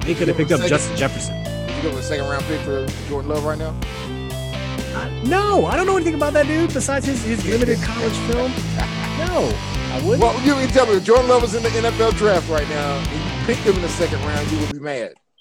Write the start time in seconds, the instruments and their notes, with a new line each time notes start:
0.01 picked electric bass A1, overdriven electric guitar A2 E3 A3, kick, open hi-hat
0.06 lead electric guitar A4
0.26 picked electric bass A1
0.50 picked electric bass A1, open hi-hat
0.55 lead electric guitar C5
0.74 picked electric bass A1, overdriven electric guitar A2 E3 A3
0.98 picked electric bass A1, lead electric guitar E5, snare, open hi-hat
1.23 picked electric bass A1
1.45 picked electric bass A1, lead electric guitar D5, open hi-hat
1.68 picked electric bass F1, overdriven electric guitar F2 C3 F3
1.82 lead electric guitar C5
1.92 picked electric bass F1, lead electric guitar C5, open hi-hat
2.17 picked electric bass F1
2.39 picked electric bass F1, overdriven electric guitar F2 C3 F3, open hi-hat
2.65 picked electric bass F1
2.87 picked electric bass F1, snare, open hi-hat
3.12 picked electric bass F1
3.34 picked electric bass F1, snare, open hi-hat
3.59 picked electric bass B1
3.82 picked electric bass C2, overdriven electric guitar C3 G3 C4, lead electric guitar A4, kick, open hi-hat
4.06 picked electric bass C2, lead electric guitar G4
4.30 picked electric bass C2, lead electric guitar E5, open hi-hat
4.54 picked electric bass C2, overdriven electric guitar C3 G3 C4, lead electric guitar D5
4.78 picked electric bass C2, lead electric guitar C5, snare, open hi-hat
5.02 picked electric bass C2, lead electric guitar A4
5.25 picked electric bass C2, lead electric guitar G4, open hi-hat
5.49 picked electric bass E2, lead electric guitar A4
5.72 picked electric bass F1, overdriven electric guitar F2 C3 F3, kick, open hi-hat
5.97 picked electric bass F1
6.20 picked electric bass F1, open hi-hat
6.43 picked electric bass F1, overdriven electric guitar F2 C3 F3
6.67 picked electric bass F1, snare
6.80 snare
6.91 picked electric bass F1
7.04 snare
7.15 picked electric bass F1, snare
7.39 picked electric bass G#1, snare
7.50 snare
7.61 picked electric bass A1, overdriven electric guitar A2 E3, kick, crash
7.84 picked electric bass A1, overdriven electric guitar A2 E3 A3, kick, crash
8.10 crash
8.33 overdriven electric guitar E3 B3 E4, kick, crash
8.55 picked electric bass A1, overdriven electric guitar A2 E3, snare, crash
8.69 snare
8.79 picked electric bass A1, overdriven electric guitar A2 E3 A3, kick, crash
9.04 crash
9.26 overdriven electric guitar G2 D3 G3, kick, crash
9.51 kick, crash
9.74 picked electric bass C2, overdriven electric guitar C3 G3 C4, kick, crash
9.98 picked electric bass A1, overdriven electric guitar A2 E3, crash
10.20 picked electric bass A1, overdriven electric guitar A2 E3 A3, kick, crash
10.46 snare, crash
10.69 picked electric bass G2, overdriven electric guitar G3 D4 G4, kick, crash
10.93 muted overdriven electric guitar stroke, muted distorted electric guitar stroke, muted picked electric bass stroke, crash
11.15 picked electric bass A2, overdriven electric guitar A3 E4 A4, kick, crash
11.40 picked electric bass A1, overdriven electric guitar A2 E3, kick, crash
11.63 picked electric bass A1, overdriven electric guitar A2 E3 A3, crash
11.89 crash
12.10 picked electric bass E2, overdriven electric guitar E3 B3 E4, kick, crash
12.34 picked electric bass A1, overdriven electric guitar A2 E3, snare, crash
12.56 picked electric bass A1, overdriven electric guitar A2 E3 A3, kick, crash
12.82 crash
13.05 picked electric bass G1, overdriven electric guitar G2 D3 G3, kick, crash
13.27 picked electric bass C2, overdriven electric guitar C3 G3 C4, high tom
13.41 high tom
13.51 picked electric bass A1, overdriven electric guitar A2 E3 A3, snare
13.65 snare
13.74 picked electric bass G1, overdriven electric guitar G2 D3 G3, kick
13.89 snare
14.00 snare
14.12 mid tom
14.23 mid tom
14.35 snare
14.47 snare
14.60 snare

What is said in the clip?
They could have picked up? Justin Jefferson. Would you give a second round pick for Jordan Love right now? I, no, I don't know anything about that dude besides his his limited college film. No, I wouldn't. Well, you mean tell me if Jordan Love is in the NFL draft right now and you picked him in the second round, you would be mad.